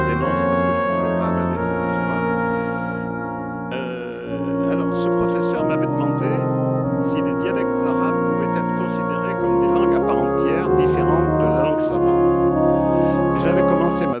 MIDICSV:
0, 0, Header, 1, 6, 480
1, 0, Start_track
1, 0, Key_signature, -5, "minor"
1, 0, Tempo, 671892
1, 1117, Time_signature, 4, 2, 24, 8
1, 3050, Tempo, 647948
1, 4010, Tempo, 636267
1, 7850, Tempo, 621762
1, 10532, End_track
2, 0, Start_track
2, 0, Title_t, "Trumpet"
2, 0, Program_c, 0, 56
2, 0, Note_on_c, 0, 72, 72
2, 158, Note_on_c, 0, 73, 72
2, 168, Note_off_c, 0, 72, 0
2, 870, Note_off_c, 0, 73, 0
2, 873, Note_on_c, 0, 69, 55
2, 1119, Note_on_c, 0, 70, 61
2, 1130, Note_off_c, 0, 69, 0
2, 2814, Note_off_c, 0, 70, 0
2, 3050, Note_on_c, 0, 73, 47
2, 4011, Note_on_c, 0, 75, 46
2, 4022, Note_off_c, 0, 73, 0
2, 4965, Note_off_c, 0, 75, 0
2, 4969, Note_on_c, 0, 73, 53
2, 7847, Note_on_c, 0, 72, 55
2, 7859, Note_off_c, 0, 73, 0
2, 8601, Note_off_c, 0, 72, 0
2, 8811, Note_on_c, 0, 73, 64
2, 10532, Note_off_c, 0, 73, 0
2, 10532, End_track
3, 0, Start_track
3, 0, Title_t, "Trumpet"
3, 0, Program_c, 1, 56
3, 0, Note_on_c, 1, 60, 56
3, 163, Note_on_c, 1, 61, 51
3, 174, Note_off_c, 1, 60, 0
3, 508, Note_off_c, 1, 61, 0
3, 630, Note_on_c, 1, 63, 46
3, 1106, Note_off_c, 1, 63, 0
3, 1121, Note_on_c, 1, 61, 47
3, 2786, Note_off_c, 1, 61, 0
3, 3056, Note_on_c, 1, 70, 45
3, 4493, Note_on_c, 1, 69, 46
3, 4505, Note_off_c, 1, 70, 0
3, 4966, Note_off_c, 1, 69, 0
3, 4971, Note_on_c, 1, 70, 55
3, 7379, Note_on_c, 1, 68, 51
3, 7391, Note_off_c, 1, 70, 0
3, 7842, Note_off_c, 1, 68, 0
3, 7847, Note_on_c, 1, 66, 60
3, 8586, Note_off_c, 1, 66, 0
3, 8816, Note_on_c, 1, 68, 66
3, 10532, Note_off_c, 1, 68, 0
3, 10532, End_track
4, 0, Start_track
4, 0, Title_t, "French horn"
4, 0, Program_c, 2, 60
4, 163, Note_on_c, 2, 58, 49
4, 638, Note_on_c, 2, 57, 47
4, 649, Note_off_c, 2, 58, 0
4, 1112, Note_off_c, 2, 57, 0
4, 1117, Note_on_c, 2, 58, 47
4, 2784, Note_off_c, 2, 58, 0
4, 3049, Note_on_c, 2, 61, 66
4, 3503, Note_off_c, 2, 61, 0
4, 3534, Note_on_c, 2, 65, 69
4, 4001, Note_off_c, 2, 65, 0
4, 4011, Note_on_c, 2, 63, 64
4, 4246, Note_off_c, 2, 63, 0
4, 4250, Note_on_c, 2, 62, 58
4, 4485, Note_off_c, 2, 62, 0
4, 4489, Note_on_c, 2, 60, 64
4, 4968, Note_on_c, 2, 61, 67
4, 4979, Note_off_c, 2, 60, 0
4, 5437, Note_off_c, 2, 61, 0
4, 5442, Note_on_c, 2, 60, 70
4, 5919, Note_off_c, 2, 60, 0
4, 5933, Note_on_c, 2, 58, 64
4, 6642, Note_off_c, 2, 58, 0
4, 6893, Note_on_c, 2, 65, 80
4, 7371, Note_on_c, 2, 68, 82
4, 7382, Note_off_c, 2, 65, 0
4, 7849, Note_off_c, 2, 68, 0
4, 7852, Note_on_c, 2, 66, 83
4, 8090, Note_on_c, 2, 65, 74
4, 8102, Note_off_c, 2, 66, 0
4, 8326, Note_off_c, 2, 65, 0
4, 8330, Note_on_c, 2, 63, 84
4, 8805, Note_off_c, 2, 63, 0
4, 8816, Note_on_c, 2, 65, 86
4, 9285, Note_off_c, 2, 65, 0
4, 9291, Note_on_c, 2, 63, 81
4, 9761, Note_off_c, 2, 63, 0
4, 9769, Note_on_c, 2, 61, 86
4, 10476, Note_off_c, 2, 61, 0
4, 10532, End_track
5, 0, Start_track
5, 0, Title_t, "Trombone"
5, 0, Program_c, 3, 57
5, 0, Note_on_c, 3, 54, 59
5, 162, Note_on_c, 3, 53, 45
5, 173, Note_off_c, 3, 54, 0
5, 506, Note_off_c, 3, 53, 0
5, 627, Note_on_c, 3, 53, 50
5, 1104, Note_off_c, 3, 53, 0
5, 1112, Note_on_c, 3, 53, 46
5, 2782, Note_off_c, 3, 53, 0
5, 3049, Note_on_c, 3, 53, 49
5, 4009, Note_on_c, 3, 51, 46
5, 4020, Note_off_c, 3, 53, 0
5, 4964, Note_on_c, 3, 53, 48
5, 4975, Note_off_c, 3, 51, 0
5, 7850, Note_on_c, 3, 54, 60
5, 7862, Note_off_c, 3, 53, 0
5, 8603, Note_off_c, 3, 54, 0
5, 8815, Note_on_c, 3, 53, 68
5, 10532, Note_off_c, 3, 53, 0
5, 10532, End_track
6, 0, Start_track
6, 0, Title_t, "Bass trombone"
6, 0, Program_c, 4, 57
6, 0, Note_on_c, 4, 39, 53
6, 165, Note_on_c, 4, 41, 45
6, 176, Note_off_c, 4, 39, 0
6, 509, Note_off_c, 4, 41, 0
6, 630, Note_on_c, 4, 41, 46
6, 1117, Note_on_c, 4, 34, 45
6, 1128, Note_off_c, 4, 41, 0
6, 2813, Note_off_c, 4, 34, 0
6, 3051, Note_on_c, 4, 34, 46
6, 3981, Note_off_c, 4, 34, 0
6, 4011, Note_on_c, 4, 36, 45
6, 4951, Note_off_c, 4, 36, 0
6, 4972, Note_on_c, 4, 34, 48
6, 6867, Note_off_c, 4, 34, 0
6, 6894, Note_on_c, 4, 37, 54
6, 7850, Note_on_c, 4, 39, 52
6, 7861, Note_off_c, 4, 37, 0
6, 8603, Note_off_c, 4, 39, 0
6, 8813, Note_on_c, 4, 37, 61
6, 10532, Note_off_c, 4, 37, 0
6, 10532, End_track
0, 0, End_of_file